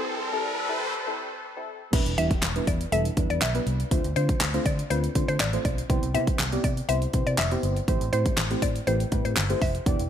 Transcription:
Already playing: G3 C4 E4 A4, riser
0.32 G3 C4 E4 A4
0.69 G3 C4 E4 A4
1.07 G3 C4 E4 A4
1.56 G3 C4 E4 A4
1.93 E1 G3 B3 D4 E4 B4, kick, closed hi-hat, crash, impact
2.06 E1, closed hi-hat
2.18 E2 G3 B3 D4 E4 G4 E5, closed hi-hat
2.31 kick, closed hi-hat
2.42 E1, snare, clap, closed hi-hat
2.56 G3 B3 D4 E4 B4, closed hi-hat
2.67 E2 D5, kick, closed hi-hat
2.81 closed hi-hat
2.92 E1 G3 B3 D4 E4 A4 E5, closed hi-hat
3.05 closed hi-hat
3.17 E2 G3 B3 D4 E4 B4, kick, closed hi-hat
3.30 E2 D5, closed hi-hat
3.41 B1 E5, snare, clap, closed hi-hat
3.55 G3 B3 D4 E4 B4, closed hi-hat
3.67 C2, closed hi-hat
3.80 closed hi-hat
3.91 D2 A3 C4 D4 F4 C5, kick, closed hi-hat
4.04 D2, closed hi-hat
4.16 D3 A3 C4 D4 F4 C5, closed hi-hat
4.29 kick, closed hi-hat
4.40 D2, snare, clap, closed hi-hat
4.54 A3 C4 D4 F4 C5, closed hi-hat
4.66 D3 D5, kick, closed hi-hat
4.79 closed hi-hat
4.90 D2 A3 C4 D4 F4 B4 C5, closed hi-hat
5.04 closed hi-hat
5.15 D3 A3 C4 D4 F4 C5, kick, closed hi-hat
5.28 D3 C5, closed hi-hat
5.40 A1 D5, snare, clap, closed hi-hat
5.53 A3 C4 D4 F4 C5, closed hi-hat
5.65 B1 D5, kick, closed hi-hat
5.78 closed hi-hat
5.90 C2 B3 C4 E4 G4 C5, kick, closed hi-hat
6.03 C2, closed hi-hat
6.14 C3 B3 C4 E4 G4 C5 E5, closed hi-hat
6.27 kick, closed hi-hat
6.39 C2, snare, clap, closed hi-hat
6.52 B3 C4 E4 G4 D5, closed hi-hat
6.64 C3 D5, kick, closed hi-hat
6.77 closed hi-hat
6.89 C2 B3 C4 E4 G4 C5 E5, closed hi-hat
7.02 closed hi-hat
7.13 C3 B3 C4 E4 G4 C5, kick, closed hi-hat
7.27 C3 D5, closed hi-hat
7.38 F1 E5, snare, clap, closed hi-hat
7.51 B3 C4 E4 G4 C5, closed hi-hat
7.63 G1, closed hi-hat
7.76 closed hi-hat
7.88 A1 A3 C4 E4 G4 C5, kick, closed hi-hat
8.01 A1, closed hi-hat
8.13 A2 A3 C4 E4 G4 C5, closed hi-hat
8.26 kick, closed hi-hat
8.37 A1, snare, clap, closed hi-hat
8.51 A3 C4 E4 G4 C5, closed hi-hat
8.62 A2 D5, kick, closed hi-hat
8.76 closed hi-hat
8.87 A1 A3 C4 E4 G4 B4 C5, closed hi-hat
9.00 closed hi-hat
9.12 A2 A3 C4 E4 G4 B4, kick, closed hi-hat
9.25 A2 C5, closed hi-hat
9.36 G1, snare, clap, closed hi-hat
9.50 A3 C4 E4 G4 C5, closed hi-hat
9.62 F1 E5, kick, open hi-hat
9.75 closed hi-hat
9.86 E1 E3 B3 D4 E4 G4 D5, kick, closed hi-hat
9.99 E1, closed hi-hat

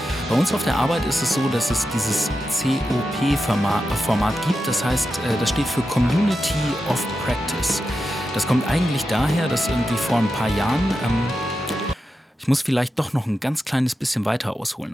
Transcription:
Already playing: G#4
0.09 E2 B2 E3 G#3 B3 G#4, kick, crash
0.28 E3 G#3 B3 G#4, closed hi-hat
0.32 G#4
0.48 E2 E3 G#3 B3 G#4, snare, closed hi-hat
0.61 snare
0.68 E3 G#3 B3 G#4 A4, kick, closed hi-hat
0.79 E2
0.91 G#4, closed hi-hat
1.00 G#2, kick
1.09 E3 G#3 B3 G#4 B4, closed hi-hat
1.29 E2 B2 E3 G#3 B3 G#4 C#5, snare, closed hi-hat
1.50 G#2 D5, closed hi-hat
1.69 D2 D3 A3 D4 F#4 A4, kick, closed hi-hat
1.89 D2 A3 D4 F#4 B4, closed hi-hat
2.10 D2 D3 A3 D4 F#4, snare, closed hi-hat
2.29 A3 D4 F#4, kick, closed hi-hat
2.40 D2, closed hi-hat
2.51 closed hi-hat
2.61 A1
2.70 A3 D4 F#4, closed hi-hat
2.80 D2, kick
2.89 D3 A3 D4 F#4, snare, closed hi-hat
3.11 G4, closed hi-hat
3.30 E2 B2 E3 G3 B3 E4, kick, closed hi-hat
3.49 E3 G3 B3 E4, closed hi-hat
3.54 G4
3.69 E2 E3 G3 B3 E4, snare, closed hi-hat
3.81 snare
3.89 E3 G3 B3 E4 A4, kick, closed hi-hat
3.99 E2
4.10 G4, closed hi-hat
4.20 A2, kick
4.29 E3 G3 B3 E4 B4, closed hi-hat
4.49 E2 B2 E3 G3 B3 E4 C#5, snare, closed hi-hat
4.69 G2 C#5, closed hi-hat
4.89 E2 B2 E3 G3 B3 E4 B4, kick, closed hi-hat
5.09 E2 G3 B3 E4 G4, closed hi-hat
5.13 E3
5.29 E2 E3 G3 B3, snare, closed hi-hat
5.33 E4
5.50 E3 G3 B3 E4, kick, closed hi-hat
5.59 E2, closed hi-hat
5.70 closed hi-hat
5.79 B1
5.89 G3 B3 E4, closed hi-hat
5.93 E3
6.00 E2, kick
6.09 E2 B2 E3 G3 B3 E4, snare, closed hi-hat
6.30 E5, closed hi-hat
6.50 A1 A2 E3 A3 C#4 A4, kick, crash
6.69 A3 C#4 A4 C#5, ride
6.80 A1
6.90 B4, snare, ride
7.00 snare
7.09 F#1 A3 C#4 A4, ride
7.29 A2 E3 A3 C#4 A4, kick, ride
7.40 E2
7.49 C#4 A4 B4, ride
7.53 A3
7.60 kick
7.69 C#2 E3 A3 C#4, snare, ride
7.73 A4
7.88 F#1 C#3 F#3 A3 C#4 F#4 A4, kick, ride
7.93 F#2
8.09 F#2 C#3 F#3 A3 C#4 A4, ride
8.28 F#3 A3 C#4 A4, ride
8.39 F#1
8.49 snare, ride
8.68 G#1 G#3 B3 E4 G#4, kick, crash
8.88 G#3 B3 E4 G#4
8.99 G#1
9.08 B3 E4 G#4, ride
9.19 G#1, kick
9.28 G#3 B3 E4 G#4, snare, ride
9.48 G#1 B3 E4 G#4 E5, ride
9.68 A1 A2 A3 C#4 E4 A4, kick, ride
9.88 C#4 E4 A4 C#5, ride
9.99 A1
10.09 B4, snare, ride
10.28 F#1 C#4 E4 A4, ride
10.48 A2 A3 C#4 E4 A4, kick, ride
10.59 E2
10.67 C#4 E4 A4, ride
10.79 kick
10.87 G#1 A3 C#4 E4 A4, snare, ride
11.07 F#1 F#3 C#4 F#4 A4 B4, kick, ride
11.27 F#3 C#4 F#4 A4 C#5, ride
11.48 C#4 F#4 A4, ride
11.57 F#1
11.67 C#5, snare, ride
11.80 snare
11.89 G#1 E4 B4 C#5, kick, crash

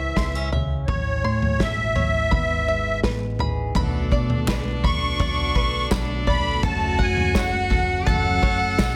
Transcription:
Already playing: C#2 G#2 E3 G#3 C#4 E4 C#5 E5 C6
0.16 C#2 B3 C6, kick, snare
0.35 C#4
0.52 C#3 C#4 E5, floor tom
0.87 A1 A2 C#4 C#5, kick, floor tom
1.24 A2 A3 C6
1.42 floor tom
1.59 A1 B2 E5, kick, snare
1.96 A2 C#5, floor tom
2.31 G#1 G#2 B3 B5, kick, floor tom
2.68 G#3 E5
3.03 A1 B3 B4, kick, snare
3.39 E3 G#4 B5, floor tom
3.75 B1 B2 D3 F#3 A3 B3 D4 F#4 A4 B4 B5, kick, floor tom
4.11 B2 A3 D4 A4 D5, kick
4.30 floor tom
4.48 B1 B4, kick, snare, clap, tambourine
4.84 B5 C#6, kick, floor tom
5.19 B1 B2 F#3 A3 D4 A4 D5, kick, floor tom
5.55 A3 D4 A4 B4, kick
5.91 B1 F#3 A3 D4 A4 B5, kick, snare, clap, tambourine
6.27 A3 D4 A4 D5 B5, kick, floor tom
6.63 F#1 F#2 C#3 F#3 A3 C#4 F#4 A4 A5, kick, floor tom
6.67 C#5
6.99 F#2 F#3 A3 C#4 A4 F#5 G#5, kick
7.17 floor tom
7.35 F#1 C#5 F#5, kick, snare, clap, tambourine
7.70 F#3 A3 C#4 A4, kick, floor tom
8.06 F#1 F#2 C#3 F#3 A3 C#4 A4 F#5 A5, kick, floor tom
8.43 F#3 A3 C#4 A4 C#5, kick
8.78 B1 F#3 A3 C#4 A4, kick, snare, clap, tambourine

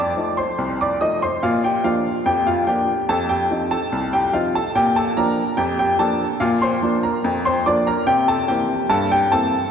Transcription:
Already playing: F2 D5 D6
0.17 F3 A3 D#4
0.37 C5 C6
0.58 C2
0.81 D5 D6
1.01 F3 A3 D#4 D#5 D#6
1.22 C5 C6
1.43 A#2 F4 F5
1.64 G4 G5
1.84 F3 A#3 D4 F4 F5
2.26 F2 G4 G5
2.47 F4 F5
2.67 F3 A#3 D4 G4 G5
3.09 F2 A4 A5
3.29 G4 G5
3.51 F3 C4 D#4
3.71 A4 A5
3.92 C2
4.13 G4 G5
4.33 F3 C4 D#4 F4 F5
4.55 A4 A5
4.75 A#2 G4 G5
4.96 A4 A5
5.17 F3 A#3 D4 A#4 A#5
5.57 F2 G4 G5
5.79 G4 G5
5.99 F3 A#3 D4 A4 A5
6.40 A#2 F4 F5
6.62 C5 C6
6.82 F3 A#3 D4
7.03 A#4 A#5
7.24 F2
7.45 C5 C6
7.66 F3 A#3 D4 D5 D6
7.87 A#4 A#5
8.07 C3 G4 G5
8.28 A4 A5
8.48 E3 A#3 C4 G4 G5
8.90 G2 A4 A5
9.12 G4 G5
9.32 E3 A#3 C4 A4 A5

